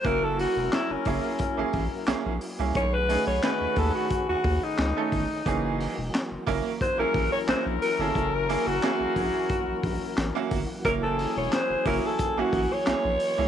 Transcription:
<<
  \new Staff \with { instrumentName = "Alto saxophone" } { \time 4/4 \key fis \mixolydian \tempo 4 = 89 ais'16 a'16 fis'8 e'16 cis'4. r4 r16 | cis''16 b'8 cis''16 b'8 a'16 fis'8 fis'8 dis'4~ dis'16~ | dis'4~ dis'16 r8. bis'16 ais'8 cis''16 bis'8 ais'16 a'16~ | a'16 ais'8 fis'2~ fis'8 r8. |
ais'16 a'8 cis''16 bis'8 ais'16 a'8 fis'8 cis''4~ cis''16 | }
  \new Staff \with { instrumentName = "Horn section" } { \time 4/4 \key fis \mixolydian <cis' e' ais'>2.~ <cis' e' ais'>8 r8 | <fis' gis' b'>2.~ <fis' gis' b'>8 r8 | r2 <cis' e' ais'>2~ | <cis' e' ais'>2.~ <cis' e' ais'>8 r8 |
<cis' e' gis'>2.~ <cis' e' gis'>8 r8 | }
  \new Staff \with { instrumentName = "Upright piano" } { \time 4/4 \key fis \mixolydian <ais cis' e' fis'>8. r8. <ais cis' e' gis'>16 r8 <ais cis' e' gis'>16 r8 <ais cis' e' gis'>16 r8 <ais cis' e' gis'>16 | r8 <a cis' dis' gis'>16 r16 <a cis' dis' b'>4 r4 r16 <a cis' dis' a'>16 r8 | <e ais cis' gis'>8. r8. <ais cis' e' ais'>16 r8 <ais cis' e' gis'>16 r8 <ais cis' e' fis'>16 r8 <ais cis' e' gis'>16 | r8 <ais cis' e' gis'>16 r16 <ais cis' e' gis'>4 r4 r16 <ais cis' e' fis'>16 r8 |
<ais cis' e' ais'>8. r8. <ais cis' e' fis'>16 r8 <ais cis' e' fis'>16 r8 <ais cis' e' gis'>16 r8 <ais cis' e' gis'>16 | }
  \new Staff \with { instrumentName = "Tonewheel organ" } { \time 4/4 \key fis \mixolydian <fis ais e' fis'>1 | <dis a cis' gis'>1 | <e fis ais fis'>1~ | <e fis ais fis'>1~ |
<e fis ais fis'>1 | }
  \new Staff \with { instrumentName = "Sub bass" } { \clef bass \time 4/4 \key fis \mixolydian fis,,8. e,,16 r16 fis,,16 fis,,16 r8 a,,16 a,,16 r16 ais,,16 ais,,16 r16 bis,,16 | b,,8. b,,16 r16 dis,16 dis,16 r8 dis,16 dis,16 r16 cis,16 r16 g,,16 r16 | fis,,8. e,,16 r16 fis,,16 fis,,16 r8 a,,16 a,,16 r16 ais,,16 ais,,16 r16 g,,16 | fis,,8. fis,,16 r16 ais,,16 ais,,16 r8 ais,,16 ais,,16 r16 a,,16 r16 g,,16 r16 |
fis,,8. e,,16 r16 fis,,16 fis,,16 r8 a,,16 a,,16 r16 ais,,16 ais,,16 r16 bis,,16 | }
  \new DrumStaff \with { instrumentName = "Drums" } \drummode { \time 4/4 <hh bd>8 hho8 <hc hh sn>8 <hho bd>8 <hh bd>8 <hho bd>8 <hc hh sn>8 hho8 | <hh bd>8 hho8 <hc hh sn>8 <hho bd>8 <hh bd>8 <hho bd>8 <hc hh sn>8 <hho bd>8 | <hh bd>8 hho8 <hc hh sn>8 <hho bd>8 <hh bd>8 <hho bd>8 <hc hh sn>8 hho8 | <hh bd>8 hho8 <hc hh sn>8 <hho bd>8 <hh bd>8 <hho bd>8 <hc hh sn>8 <hho bd>8 |
<hh bd>8 hho8 <hc hh sn>8 <hho bd>8 <hh bd>8 <hho bd>8 <hc hh sn>8 hho8 | }
>>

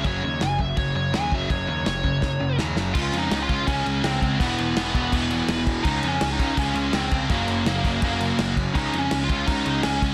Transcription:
<<
  \new Staff \with { instrumentName = "Lead electric guitar" } { \time 4/4 \key ges \lydian \tempo 4 = 165 des''8 des''8 aes''8 fes''8 des''8 des''8 aes''8 fes''8 | des''8 des''8 des''2 r4 | \tuplet 3/2 { f'4 ees'8~ ees'8 f'4 } des'4 c'4 | b4 b8 b2 r8 |
\tuplet 3/2 { ees'4 des'8~ des'8 ees'4 } des'4 c'4 | bes4 bes4 bes4. r8 | \tuplet 3/2 { ees'4 des'8~ des'8 f'4 } ees'4 des'4 | }
  \new Staff \with { instrumentName = "Distorted electric guitar" } { \clef bass \time 4/4 \key ges \lydian <ges, des ges>8 <ges, des>8 <ges, des>8 <ges, des>8 <ges, des>8 <ges, des>8 <ges, des ges>8 <ges, des ges>8 | <ges, des>8 <ges, des>8 <ges, des>8 <ges, des>8 <ges, des>8 <ges, des>8 <ges, des ges>8 <ges, des ges>8 | <des aes des'>2~ <des aes des'>8 <des aes des'>8 <des aes des'>4 | <e, b, e>2~ <e, b, e>8 <e, b, e>8 <e, b, e>4 |
<des aes des'>2~ <des aes des'>8 <des aes des'>8 <des aes des'>4 | <ges, des ges>2~ <ges, des ges>8 <ges, des ges>8 <ges, des ges>4 | <des aes des'>2~ <des aes des'>8 <des aes des'>8 <des aes des'>4 | }
  \new Staff \with { instrumentName = "Distorted electric guitar" } { \clef bass \time 4/4 \key ges \lydian <ges, des ges>8 <ges, des>8 <ges, des>8 <ges, des>8 <ges, des>8 <ges, des>8 <ges, des ges>8 <ges, des ges>8 | <ges, des>8 <ges, des>8 <ges, des>8 <ges, des>8 <ges, des>8 <ges, des>8 <ges, des ges>8 <ges, des ges>8 | <des aes des'>4. <des aes des'>2~ <des aes des'>8 | <e, b, e>4. <e, b, e>2~ <e, b, e>8 |
<des aes des'>4. <des aes des'>2~ <des aes des'>8 | <ges, des ges>4. <ges, des ges>2~ <ges, des ges>8 | <des aes des'>4. <des aes des'>2~ <des aes des'>8 | }
  \new Staff \with { instrumentName = "Overdriven electric guitar" } { \clef bass \time 4/4 \key ges \lydian <ges, des ges>2.~ <ges, des ges>8 <ges, des ges>8 | <ges, des ges>2.~ <ges, des ges>8 <ges, des ges>8 | <des aes des'>2 <des aes des'>2 | <e, b, e>2 <e, b, e>2 |
<des aes des'>2 <des aes des'>2 | <ges, des ges>2 <ges, des ges>2 | <des aes des'>2 <des aes des'>2 | }
  \new Staff \with { instrumentName = "Picked electric bass" } { \clef bass \time 4/4 \key ges \lydian ges,,8 ees,8 ges,,8 ges,,8 ges,,8 ges,,8 ees,8 ges,,8 | ges,,8 ees,8 ges,,8 ges,,8 ges,,8 ges,,8 ees,8 ges,,8 | des,8 f,8 des,8 des,8 des,8 des,8 des,8 des,8 | e,,8 e,,8 e,,8 e,,8 e,,4 e,,4 |
des,8 f,8 des,8 des,8 des,8 des,8 des,8 des,8 | ges,,8 ges,,8 ges,,8 ges,,8 ges,,4 ges,,4 | des,8 f,8 des,8 des,8 des,8 des,8 des,8 des,8 | }
  \new DrumStaff \with { instrumentName = "Drums" } \drummode { \time 4/4 <cymc bd>4 <cymc sn>8 bd8 <cymc bd>4 <cymc sn>8 bd8 | <cymc bd>4 <cymc sn>8 bd8 <bd sn>4 sn8 sn8 | <cymc bd>8 cymc8 <cymc sn>8 <cymc bd>8 <cymc bd>8 cymc8 <cymc sn>8 <cymc bd>8 | <cymc bd>8 cymc8 <cymc sn>8 <cymc bd>8 <cymc bd>8 cymc8 <cymc sn>8 <cymc bd>8 |
<cymc bd>8 cymc8 <cymc sn>8 <cymc bd>8 <cymc bd>8 cymc8 <cymc sn>8 <cymc bd>8 | <cymc bd>8 cymc8 <cymc sn>8 <cymc bd>8 <cymc bd>8 cymc8 <cymc sn>8 <cymc bd>8 | <cymc bd>8 cymc8 <cymc sn>8 <cymc bd>8 <cymc bd>8 cymc8 <cymc sn>8 <cymc bd>8 | }
>>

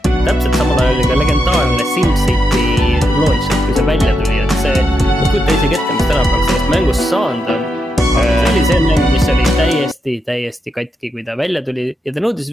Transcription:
<<
  \new Staff \with { instrumentName = "Violin section" } { \time 4/4 \key b \minor \tempo 4 = 121 fis''8 e''8 a''8 b''8 cis'''2 | b''4. a''8 b''4. r8 | e''8 d''8 fis''4 fis''4 a''8 b''8~ | b''2. r4 |
cis'''8 b''4. fis''8 fis''4. | }
  \new Staff \with { instrumentName = "String section" } { \time 4/4 \key b \minor << { <b' d'' b''>1~ | <b' d'' b''>2.~ <b' d'' b''>8 <a' cis'' a''>8~ | <a' cis'' a''>1 | <b' e'' b''>1 |
<d' b' b''>1 | } \\ { fis'1 | g'2.~ g'8 fis'8~ | fis'1 | g'1 |
fis'1 | } >> }
  \new Staff \with { instrumentName = "Grand piano" } { \time 4/4 \key b \minor <b d' fis' b'>4 <b d' fis' b'>4 <b d' fis' b'>4 <b d' fis' b'>4 | <b d' g' b'>4 <b d' g' a' b'>4 <b d' g' b'>4 <b d' g' b'>8 <a cis' fis' a'>8~ | <a cis' fis' a'>4 <a cis' fis' a'>4 <a cis' fis' a'>4 <a cis' fis' a'>4 | <b e' g' b'>4 <b e' g' cis''>4 <b e' g' b'>4 <b e' g' b'>4 |
<b d' fis' b' d''>4 <b d' fis' b' cis''>4 <b d' fis' b' d''>4 <b d' fis' b' cis''>4 | }
  \new Staff \with { instrumentName = "Grand piano" } { \clef bass \time 4/4 \key b \minor b,4. r2 r8 | g,4. r2 r8 | r1 | e4. r2 r8 |
b,4. r2 r8 | }
  \new Staff \with { instrumentName = "Clean electric guitar" } { \time 4/4 \key b \minor <b, fis b d' fis'>8 <b d' fis'>8 <b, fis b d' fis'>8 <b d' fis'>8 <fis b d' fis'>8 <b d' fis'>8 <b, fis b d' fis'>8 <b d' fis'>8 | <g, d g b d' g'>8 <g b d' g'>8 <g, d g b d' g'>8 <g b d' g'>8 <g b d' g'>8 <g b d' g'>8 <g, d g b d' g'>8 <fis a cis' fis'>8 | <fis, cis fis a cis' fis'>8 <fis a cis' fis'>8 <fis, cis fis a cis' fis'>8 <fis a cis' fis'>8 <fis a cis' fis'>8 <fis a cis' fis'>8 <fis, cis fis a cis' fis'>8 <fis a cis' fis'>8 | <e b e' g'>8 <b e' g'>8 <e b e' g'>8 <b e' g'>8 <e b e' g'>8 <b e' g'>8 <e b e' g'>8 <b e' g'>8 |
<b, fis b d' fis'>8 <b d' fis'>8 <b, fis b d' fis'>8 <b d' fis'>8 <fis b d' fis'>8 <b d' fis'>8 <b, fis b d' fis'>8 <b d' fis'>8 | }
  \new Staff \with { instrumentName = "Analog synth bass" } { \clef bass \time 4/4 \key b \minor b,,4. fis,,8 b,,4. r8 | g,,4. d,8 g,,4. fis,,8~ | fis,,4. cis,8 fis,,4. r8 | e,,4. b,,8 r2 |
b,,4. fis,,8 b,,4. r8 | }
  \new DrumStaff \with { instrumentName = "Drums" } \drummode { \time 4/4 <hh bd>8 hh8 <hc hh sn>8 <hh bd>8 <hh bd>8 <hh bd>8 <hc hh sn>8 hh8 | <hh bd>8 <hh bd>8 <hc hh sn>8 <hh bd>8 <hh bd>8 <hh bd>8 <hc hh sn>8 hh8 | <hh bd>8 hh8 <hc hh sn>8 <hh bd>8 <hh bd>8 <hh bd>8 <hc hh sn>8 hh8 | <hh bd>16 hh16 <hh bd>8 <hc hh sn>8 <hh bd>8 r4 r4 |
<cymc bd cymr>8 cymr8 <hc cymr sn>8 <bd cymr>8 <bd cymr>8 <bd cymr>8 <hc cymr sn>8 cymr8 | }
>>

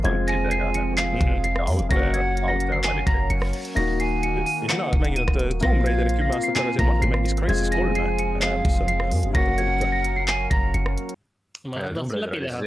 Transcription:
<<
  \new Staff \with { instrumentName = "Celesta" } { \time 4/4 \key f \phrygian \tempo 4 = 129 aes'''8 bes'''8 c''''8 des''''8 c''''4 c''''8 r8 | bes'''8 aes'''8. bes'''8 c''''16 c''''8 bes'''8 des''''4 | bes'''8 c''''8 des''''8 ees''''8 des''''4 ees''''4 | bes'''8 aes'''8. bes'''8 c''''16 c''''8 bes'''8 c''''4 |
aes'''8 bes'''8 c''''8 des''''8 c''''4 c''''8 r8 | bes'''8 aes'''8. bes'''8 c''''16 c''''8 bes'''8 des''''4 | }
  \new Staff \with { instrumentName = "Pan flute" } { \time 4/4 \key f \phrygian r8 aes''4. f''2 | ges''2 aes''8 bes''8 r4 | r8 aes''4. ges''4 r4 | f''2 aes''8 bes''8 r4 |
r8 aes''4. f''2 | ges''2 aes''8 bes''8 r4 | }
  \new Staff \with { instrumentName = "Analog synth pad" } { \time 4/4 \key f \phrygian << { <f aes'>1 | <ges bes'>1 | <ees ges'>1 | <bes f'>1 |
<f aes'>1 | <ges bes'>1 | } \\ { c'1 | des'1 | bes1 | c'1~ |
c'1 | des'1 | } >> }
  \new Staff \with { instrumentName = "Grand piano" } { \time 4/4 \key f \phrygian <aes c' f'>1 | <bes des' ges'>1 | <bes ees' ges'>1 | <bes c' f'>2~ <bes c' f'>8 <bes c' f'>4. |
<aes c' f'>1 | <bes des' ges'>1 | }
  \new Staff \with { instrumentName = "808-style bass" } { \clef bass \time 4/4 \key f \phrygian f,,2~ f,,8 f,,4 f,16 f,,16 | ges,,2~ ges,,8 ges,,8 ges,,8 r8 | ees,,4. r4 ees,,8. ees,,8. | bes,,4. r4 bes,,8 aes,,4 |
f,,2~ f,,8 f,,4 f,16 f,,16 | ges,,2~ ges,,8 ges,,8 ges,,8 r8 | }
  \new DrumStaff \with { instrumentName = "Drums" } \drummode { \time 4/4 hh8 hh8 hh8 hh8 <hc hh>8 <hh bd>8 hh16 ss16 <hh hho>16 hh16 | <hh bd>8 hh8 hh8 hh8 <hc hh>8 <hh bd>8 hh16 ss16 hh16 hh16 | hh8 hh8 hh8 hho8 <hc hh ss>8 <hh bd>16 hh16 hh16 <bd ss>16 hh16 hh16 | <hh bd>8 hh8 hh8 hh8 <hc hh>8 <hh bd>8 hh16 ss16 hh16 hh16 |
hh8 hh8 hh8 hh8 <hc hh>8 <hh bd>8 hh16 ss16 <hh hho>16 hh16 | <hh bd>8 hh8 hh8 hh8 <hc hh>8 <hh bd>8 hh16 ss16 hh16 hh16 | }
>>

